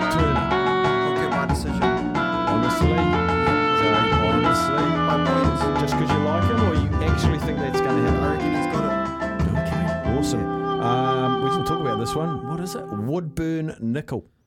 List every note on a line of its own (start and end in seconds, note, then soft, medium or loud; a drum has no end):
0.00 0.15 A#2 medium
0.00 0.29 F#3 medium
0.00 0.29 C#4 soft
0.00 0.20 D#4 loud
0.00 0.10 A#4 medium
0.00 0.10 C#5 medium
0.00 0.10 F#5 medium
0.00 pandeiro medium
0.00 shaker medium
0.18 0.74 C#2 loud
0.18 0.81 A#2 medium
0.18 0.50 E4 loud
0.18 pandeiro medium
0.18 shaker medium
0.18 surdo loud
0.34 0.62 F#3 medium
0.34 0.63 C#4 medium
0.34 0.63 E4 medium
0.34 0.49 A#4 soft
0.34 0.50 C#5 soft
0.34 0.50 F#5 soft
0.34 pandeiro soft
0.34 tamborim medium
0.34 shaker soft
0.50 0.65 E4 medium
0.50 1.51 F#4 loud
0.50 0.66 A#4 medium
0.50 0.66 C#5 medium
0.50 0.64 F#5 medium
0.50 pandeiro medium
0.50 tamborim medium
0.66 0.78 F#3 medium
0.66 0.78 C#4 medium
0.66 0.78 E4 medium
0.66 0.83 A#4 soft
0.66 0.82 C#5 soft
0.66 0.81 F#5 soft
0.66 pandeiro medium
0.66 tamborim medium
0.66 shaker medium
0.66 surdo soft
0.83 1.26 A#2 medium
0.83 1.46 A#2 medium
0.83 1.12 F#3 medium
0.83 1.12 C#4 medium
0.83 1.15 E4 medium
0.83 1.12 E4 medium
0.83 1.16 A#4 medium
0.83 1.16 C#5 medium
0.83 1.16 F#5 medium
0.83 pandeiro medium
0.83 tamborim medium
0.83 shaker medium
0.83 surdo medium
1.01 pandeiro soft
1.01 shaker soft
1.16 1.47 F#3 medium
1.16 1.48 C#4 medium
1.16 1.31 E4 soft
1.16 1.48 E4 medium
1.16 1.31 A#4 soft
1.16 1.32 C#5 medium
1.16 1.32 F#5 medium
1.16 pandeiro medium
1.16 shaker medium
1.16 surdo soft
1.31 1.46 A#1 medium
1.31 1.42 E4 medium
1.31 1.42 A#4 medium
1.31 1.42 C#5 medium
1.31 1.42 F#5 medium
1.31 pandeiro medium
1.31 tamborim medium
1.31 shaker medium
1.31 surdo soft
1.49 2.05 A#1 medium
1.49 2.12 A#2 medium
1.49 pandeiro medium
1.49 tamborim medium
1.49 shaker medium
1.49 surdo medium
1.67 1.94 F#3 medium
1.67 1.94 C#4 medium
1.67 1.94 E4 medium
1.67 1.81 A#4 soft
1.67 1.82 C#5 soft
1.67 1.81 F#5 soft
1.67 pandeiro soft
1.67 shaker soft
1.81 1.97 E4 medium
1.81 1.97 F#4 medium
1.81 1.97 A#4 medium
1.81 1.97 C#5 medium
1.81 1.96 F#5 medium
1.81 pandeiro medium
1.81 tamborim medium
1.81 surdo soft
1.97 2.42 F3 medium
1.97 2.42 A3 medium
1.97 2.43 D4 medium
1.97 2.14 A#4 soft
1.97 2.13 C#5 soft
1.97 2.13 F#5 medium
1.97 pandeiro medium
1.97 shaker medium
2.14 2.71 B1 loud
2.14 2.78 B2 medium
2.14 2.30 D4 medium
2.14 2.84 E4 loud
2.14 2.30 A4 medium
2.14 2.31 B4 medium
2.14 2.31 F5 medium
2.14 pandeiro medium
2.14 tamborim medium
2.14 shaker medium
2.14 surdo medium
2.32 2.62 A4 soft
2.32 2.62 B4 soft
2.32 pandeiro soft
2.32 shaker soft
2.32 surdo soft
2.47 2.78 F3 medium
2.47 2.79 A3 medium
2.47 2.79 D4 medium
2.47 pandeiro medium
2.47 tamborim medium
2.47 shaker medium
2.62 2.72 D4 medium
2.62 2.73 A4 medium
2.62 2.73 B4 medium
2.62 2.73 F5 medium
2.62 pandeiro medium
2.62 shaker medium
2.80 3.36 F2 loud
2.80 3.44 B2 medium
2.80 3.16 F4 loud
2.80 pandeiro medium
2.80 shaker medium
2.80 surdo loud
2.98 3.42 F3 medium
2.98 3.42 A3 medium
2.98 3.42 D4 medium
2.98 3.12 A4 soft
2.98 3.13 B4 soft
2.98 3.12 F5 medium
2.98 pandeiro soft
2.98 tamborim medium
2.98 shaker soft
3.13 3.28 D4 medium
3.13 3.28 A4 medium
3.13 4.45 A4 loud
3.13 3.28 B4 medium
3.13 3.27 F5 medium
3.13 pandeiro medium
3.13 tamborim medium
3.28 3.45 A4 soft
3.28 3.45 B4 soft
3.28 3.44 F5 medium
3.28 pandeiro medium
3.28 tamborim medium
3.28 shaker medium
3.28 surdo soft
3.46 3.88 B2 loud
3.46 4.09 B2 medium
3.46 3.74 F3 medium
3.46 3.75 A3 medium
3.46 3.76 D4 medium
3.46 3.75 D4 medium
3.46 3.77 A4 medium
3.46 3.78 B4 medium
3.46 3.79 F5 medium
3.46 pandeiro medium
3.46 tamborim medium
3.46 shaker medium
3.46 surdo medium
3.63 pandeiro soft
3.63 shaker soft
3.78 4.10 F3 medium
3.78 4.10 A3 medium
3.78 3.93 D4 medium
3.78 4.11 D4 medium
3.78 3.93 A4 soft
3.78 3.93 B4 soft
3.78 3.94 F5 medium
3.78 pandeiro medium
3.78 surdo soft
3.94 4.13 B1 medium
3.94 4.04 D4 medium
3.94 4.04 A4 medium
3.94 4.04 B4 medium
3.94 4.04 F5 medium
3.94 pandeiro medium
3.94 tamborim medium
3.94 shaker medium
3.94 surdo soft
4.12 4.68 F2 medium
4.12 4.75 B2 medium
4.12 pandeiro medium
4.12 tamborim medium
4.12 shaker medium
4.12 surdo loud
4.28 4.73 F3 medium
4.28 4.73 A3 medium
4.28 4.73 D4 medium
4.28 4.43 A4 soft
4.28 4.44 B4 soft
4.28 4.43 F5 medium
4.28 pandeiro soft
4.28 shaker soft
4.44 4.60 D4 medium
4.44 4.97 E4 loud
4.44 4.60 A4 medium
4.44 4.59 B4 medium
4.44 4.58 F5 medium
4.44 pandeiro medium
4.44 tamborim medium
4.44 shaker medium
4.59 4.77 A4 soft
4.59 4.76 B4 soft
4.59 4.76 F5 soft
4.59 pandeiro medium
4.59 shaker medium
4.77 5.34 E2 medium
4.77 5.40 E3 medium
4.77 5.05 B3 medium
4.77 5.06 D4 medium
4.77 4.93 E4 medium
4.77 4.93 G#4 medium
4.77 5.06 G#4 medium
4.77 4.93 B4 medium
4.77 4.93 D5 medium
4.77 pandeiro medium
4.77 tamborim medium
4.77 shaker medium
4.77 surdo medium
4.94 5.28 D4 medium
4.94 5.24 G#4 soft
4.94 5.24 B4 soft
4.94 5.25 D5 soft
4.94 pandeiro soft
4.94 shaker soft
4.94 surdo soft
5.10 5.55 B3 medium
5.10 5.55 D4 medium
5.10 5.55 G#4 medium
5.10 pandeiro medium
5.10 tamborim medium
5.10 shaker medium
5.25 5.45 C4 medium
5.25 5.35 E4 medium
5.25 5.35 G#4 medium
5.25 5.35 B4 medium
5.25 5.36 D5 medium
5.25 pandeiro medium
5.25 shaker medium
5.43 5.99 D2 loud
5.43 6.06 B2 medium
5.43 5.82 E4 medium
5.43 pandeiro medium
5.43 shaker medium
5.43 surdo loud
5.60 5.88 B3 medium
5.60 5.88 D4 medium
5.60 5.88 G#4 medium
5.60 5.75 G#4 soft
5.60 5.75 B4 soft
5.60 5.75 D5 soft
5.60 pandeiro soft
5.60 tamborim medium
5.60 shaker soft
5.75 5.91 E4 medium
5.75 5.91 G#4 medium
5.75 5.91 B4 medium
5.75 5.90 D5 medium
5.75 pandeiro medium
5.75 tamborim medium
5.91 6.37 F3 medium
5.91 6.37 B3 medium
5.91 6.37 E4 medium
5.91 6.08 G#4 soft
5.91 6.08 B4 soft
5.91 6.07 D5 soft
5.91 pandeiro medium
5.91 tamborim medium
5.91 shaker medium
5.91 surdo soft
6.09 6.51 G2 loud
6.09 6.72 G2 medium
6.09 7.04 D4 medium
6.09 6.40 F4 medium
6.09 6.41 G4 medium
6.09 6.41 B4 medium
6.09 6.42 D5 medium
6.09 pandeiro medium
6.09 tamborim loud
6.09 shaker medium
6.09 surdo medium
6.27 pandeiro soft
6.27 shaker soft
6.41 6.73 F3 medium
6.41 6.73 B3 medium
6.41 6.73 E4 medium
6.41 6.56 F4 medium
6.41 6.56 G4 soft
6.41 6.56 B4 medium
6.41 6.57 D5 medium
6.41 surdo loud
6.41 pandeiro medium
6.41 shaker medium
6.41 surdo soft
6.57 6.72 G2 medium
6.57 6.67 F4 medium
6.57 6.67 G4 medium
6.57 6.67 B4 medium
6.57 6.67 D5 medium
6.57 surdo medium
6.57 pandeiro medium
6.57 shaker medium
6.57 surdo soft
6.75 6.89 G2 medium
6.75 7.38 D3 medium
6.75 pandeiro medium
6.75 shaker medium
6.75 surdo medium
6.91 7.07 G1 medium
6.91 7.36 F3 medium
6.91 7.36 B3 medium
6.91 7.37 E4 medium
6.91 7.06 G4 soft
6.91 7.07 B4 soft
6.91 7.07 D5 medium
6.91 pandeiro soft
6.91 shaker soft
6.91 surdo medium
7.06 7.23 A1 medium
7.06 7.22 F4 medium
7.06 7.23 G4 medium
7.06 7.22 B4 medium
7.06 7.21 D5 medium
7.06 pandeiro medium
7.06 surdo loud
7.22 7.39 B1 medium
7.22 7.39 G4 soft
7.22 7.39 B4 soft
7.22 7.38 D5 soft
7.22 pandeiro medium
7.22 shaker medium
7.22 surdo medium
7.40 7.55 C2 medium
7.40 8.04 C3 medium
7.40 7.85 E3 medium
7.40 7.86 B3 medium
7.40 7.86 D4 medium
7.40 7.56 E4 soft
7.40 7.57 B4 medium
7.40 7.56 C5 medium
7.40 7.56 G5 medium
7.40 pandeiro medium
7.40 shaker medium
7.40 surdo medium
7.57 8.00 C3 medium
7.57 7.72 B4 medium
7.57 7.71 C5 soft
7.57 7.72 G5 medium
7.57 pandeiro soft
7.57 shaker soft
7.57 surdo soft
7.72 8.41 G4 loud
7.72 muted cavaquinho stroke soft
7.72 pandeiro medium
7.72 shaker medium
7.88 8.34 E3 medium
7.88 8.34 B3 medium
7.88 8.34 D4 medium
7.88 8.05 B4 medium
7.88 8.06 C5 medium
7.88 8.04 G5 medium
7.88 pandeiro medium
7.88 shaker medium
8.06 8.69 G2 medium
8.06 8.63 C3 medium
8.06 8.22 E4 soft
8.06 8.22 B4 medium
8.06 8.22 C5 soft
8.06 8.21 G5 medium
8.06 pandeiro medium
8.06 shaker medium
8.06 surdo medium
8.23 8.54 B4 medium
8.23 8.55 C5 medium
8.23 8.53 G5 medium
8.23 pandeiro soft
8.23 shaker soft
8.39 8.67 E3 medium
8.39 8.67 B3 medium
8.39 8.68 D4 medium
8.39 8.75 F4 medium
8.39 pandeiro medium
8.54 8.71 B4 medium
8.54 8.71 C5 medium
8.54 8.70 G5 medium
8.54 pandeiro medium
8.54 shaker medium
8.54 surdo soft
8.71 9.01 C2 medium
8.71 9.35 C3 medium
8.71 9.04 G3 soft
8.71 9.04 A3 medium
8.71 9.04 E4 medium
8.71 9.39 E4 medium
8.71 8.87 G4 soft
8.71 8.88 C5 soft
8.71 8.88 E5 soft
8.71 8.87 A5 medium
8.71 pandeiro medium
8.71 shaker medium
8.71 surdo medium
8.89 9.04 C5 soft
8.89 9.04 E5 soft
8.89 9.04 A5 soft
8.89 pandeiro soft
8.89 shaker soft
9.05 muted cavaquinho stroke soft
9.05 pandeiro medium
9.05 shaker medium
9.05 surdo soft
9.20 9.66 G3 soft
9.20 9.66 A3 medium
9.20 9.66 E4 medium
9.20 9.54 C5 soft
9.20 9.53 E5 medium
9.20 9.53 A5 medium
9.20 pandeiro medium
9.20 shaker medium
9.20 surdo soft
9.39 9.95 E2 medium
9.39 10.00 C3 medium
9.39 pandeiro medium
9.39 shaker medium
9.39 surdo medium
9.55 9.70 C5 soft
9.55 9.70 E5 medium
9.55 9.70 A5 medium
9.55 pandeiro soft
9.55 shaker soft
9.70 9.91 G3 medium
9.70 9.91 A3 soft
9.70 9.91 E4 medium
9.70 9.86 G4 medium
9.70 9.86 C5 medium
9.70 9.86 E5 medium
9.70 9.85 A5 medium
9.70 pandeiro medium
9.70 surdo soft
9.86 10.03 C5 medium
9.86 10.03 E5 medium
9.86 10.02 A5 medium
9.86 pandeiro medium
9.86 shaker medium
10.01 13.51 C3 medium
10.01 13.54 E4 medium
10.05 13.03 C2 medium
10.05 13.57 E3 medium
10.05 13.03 G4 medium
10.05 13.56 B4 medium
10.05 13.55 C5 medium
10.05 13.57 G5 medium
10.05 surdo medium
10.16 13.66 D4 medium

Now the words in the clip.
Turner. Hooker by decision. Honestly, Yeah, Hooker Zaid, by honestly, By points. just because you like him, or you actually think that's going to happen? I reckon he's got it. Okay, awesome. Um, we didn't talk about this one. What is it? Woodburn Nickal.